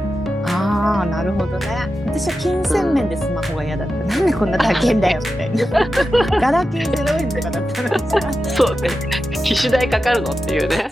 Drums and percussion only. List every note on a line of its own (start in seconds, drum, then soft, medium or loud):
0.49 clap loud
1.62 clap medium
2.30 clap loud
2.65 kick loud
3.44 clap loud
4.12 clap loud
5.26 clap loud
5.94 clap loud
6.28 kick loud
6.85 closed hi-hat medium
6.96 closed hi-hat medium
7.08 clap medium
7.08 closed hi-hat medium
7.19 closed hi-hat medium
7.31 closed hi-hat medium
7.42 closed hi-hat medium
7.53 closed hi-hat medium
7.76 clap loud
7.76 closed hi-hat medium
7.87 closed hi-hat medium
7.99 closed hi-hat medium
8.10 closed hi-hat medium
8.21 closed hi-hat medium
8.33 closed hi-hat medium
8.44 closed hi-hat soft
8.50 closed hi-hat medium
8.56 closed hi-hat medium
8.61 closed hi-hat medium
8.67 closed hi-hat medium
8.78 closed hi-hat medium
8.90 clap loud
8.90 closed hi-hat medium
9.01 closed hi-hat medium
9.12 closed hi-hat medium
9.24 closed hi-hat medium
9.35 open hi-hat medium
9.58 clap loud
9.58 closed hi-hat medium
9.69 closed hi-hat soft
9.81 closed hi-hat medium
9.92 kick loud
9.92 closed hi-hat medium
10.03 closed hi-hat medium
10.15 closed hi-hat medium
10.26 closed hi-hat soft
10.32 closed hi-hat medium
10.37 closed hi-hat medium
10.43 closed hi-hat medium
10.49 closed hi-hat medium
10.60 closed hi-hat medium
10.71 clap loud
10.71 closed hi-hat medium